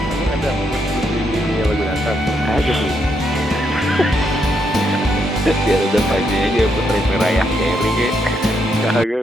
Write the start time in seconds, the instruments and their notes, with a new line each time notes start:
Already playing: overdriven electric guitar G2 E3 G3, clean electric guitar E3 B3, ambient pad D4 G4 B4 E5, flute B5
0.11 fingered electric bass G1, overdriven electric guitar G3, clean electric guitar D4, closed hi-hat
0.26 flute A5, kick
0.42 fingered electric bass G1, clean electric guitar E3, overdriven electric guitar B3, flute G5, closed hi-hat
0.72 fingered electric bass G1, overdriven electric guitar G3 G4, clean electric guitar B3, closed hi-hat
0.87 closed hi-hat
1.03 fingered electric bass G1, clean electric guitar E3, overdriven electric guitar E3 B3, snare, closed hi-hat
1.33 fingered electric bass G1, overdriven electric guitar E3 B3, clean electric guitar B3, flute E5, snare, closed hi-hat
1.64 fingered electric bass D2, overdriven electric guitar D3, clean electric guitar A3, ambient pad D4 A4 C5 F#5, flute F#5, kick, closed hi-hat
1.95 fingered electric bass D2, clean electric guitar A3, overdriven electric guitar A3, closed hi-hat
2.27 fingered electric bass D2, overdriven electric guitar D3, clean electric guitar A3, snare, closed hi-hat
2.58 fingered electric bass D2, overdriven electric guitar A3, clean electric guitar C4, kick, closed hi-hat
2.74 closed hi-hat
2.89 fingered electric bass D2, clean electric guitar A3, overdriven electric guitar C4, closed hi-hat
3.04 kick
3.19 fingered electric bass D2, clean electric guitar A3, overdriven electric guitar A3 F#4, flute B5, closed hi-hat
3.35 closed hi-hat
3.50 fingered electric bass D2, overdriven electric guitar D3 C4, clean electric guitar A3, snare, closed hi-hat
3.81 fingered electric bass F#2, overdriven electric guitar D3 C4, clean electric guitar A3, snare, closed hi-hat
4.11 fingered electric bass G1, overdriven electric guitar G2 D3 G3 B3 D4 G4 B4, clean electric guitar G3, ambient pad G4 B4 D5 A5, flute A5, kick, crash
4.28 tambourine
4.43 fingered electric bass G1, overdriven electric guitar G3 B3 D4 G4, clean electric guitar A4, kick, open hi-hat, tambourine
4.56 overdriven electric guitar G3 B3 D4 G4 B4, tambourine
4.71 overdriven electric guitar G2 D3 G3 B3 D4 G4, fingered electric bass G2, clean electric guitar D4, snare, open hi-hat, tambourine
4.76 overdriven electric guitar B4
4.91 tambourine
5.03 fingered electric bass G1, overdriven electric guitar G3 B3 D4 G4 B4, clean electric guitar B3, kick, open hi-hat
5.07 flute F#5
5.20 overdriven electric guitar G3 B3 D4 G4, muted overdriven electric guitar stroke
5.35 fingered electric bass G1, clean electric guitar A4, flute G5, open hi-hat, tambourine
5.50 overdriven electric guitar G3 B3 D4 G4 B4, tambourine
5.66 overdriven electric guitar G3 B3 D4 B4, clean electric guitar D4, open hi-hat, tambourine
5.81 overdriven electric guitar G3 B3 D4 G4, muted overdriven electric guitar stroke
5.97 fingered electric bass E1, overdriven electric guitar G2 D3 G3 B3 D4 G4 B4, clean electric guitar B3, flute G5, snare, open hi-hat, tambourine
6.12 overdriven electric guitar G3 B3 D4 G4
6.28 fingered electric bass G1, clean electric guitar G3, overdriven electric guitar G3 B3 D4 G4 B4, flute G5, snare, open hi-hat, tambourine
6.43 overdriven electric guitar G3 B3 D4 G4, tambourine
6.58 fingered electric bass A1, overdriven electric guitar A2 E3 A3 C4 E4 A4 C5, clean electric guitar C4, ambient pad A4 C5 E5 C6, flute A5, kick, open hi-hat
6.74 tambourine
6.89 overdriven electric guitar E3 C4 E4 A4, clean electric guitar A4, open hi-hat, tambourine
7.04 overdriven electric guitar C4 E4 A4 C5, kick, tambourine
7.20 fingered electric bass A2, overdriven electric guitar A2 E3 A3 C4 E4 A4 C5, clean electric guitar E4, snare, open hi-hat, tambourine
7.36 kick
7.50 fingered electric bass A1, overdriven electric guitar E3 A3 C4 E4 A4 C5, clean electric guitar C4, flute C6, open hi-hat
7.66 overdriven electric guitar C4 E4 A4, muted overdriven electric guitar stroke
7.81 fingered electric bass A1, clean electric guitar A4, open hi-hat, tambourine
7.96 overdriven electric guitar C4 E4 A4 C5, tambourine
8.12 fingered electric bass A1, overdriven electric guitar A3 C4 E4 C5, clean electric guitar E4, open hi-hat, tambourine
8.27 overdriven electric guitar C4 E4 A4, muted overdriven electric guitar stroke, tambourine
8.43 fingered electric bass A1, overdriven electric guitar A2 E3 A3 C4 E4 A4 C5, clean electric guitar C4, snare, open hi-hat, tambourine
8.58 overdriven electric guitar C4 E4 A4
8.72 fingered electric bass A2, overdriven electric guitar E3 A3 C4 E4 A4 C5, clean electric guitar C4, open hi-hat, tambourine
8.88 overdriven electric guitar C4 E4 A4, tambourine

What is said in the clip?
Emang ada mu- musisi ini nyanyi lagu Natal? Kagak sih. Biar ada vibe-nya aja puterin Perayah Carry kayak. Kagak,